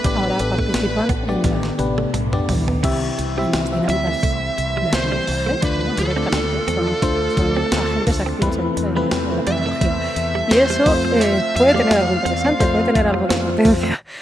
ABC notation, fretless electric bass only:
X:1
M:4/4
L:1/8
Q:"Swing 16ths" 1/4=86
K:C
V:1 name="Fretless electric bass" clef=bass
A,,, A,,, A,,, A,,, A,,, A,,, B,,, B,,, | C,, C,, C,, D,, C,, C,, C,, C,, | D,, D,, D,, E,, D,, D,, D,, D,, | E,, E,, E,, F,, E,, E,, E,, F,,- |
F,, F,, F,, E,, F,, F,, F,, F,, |]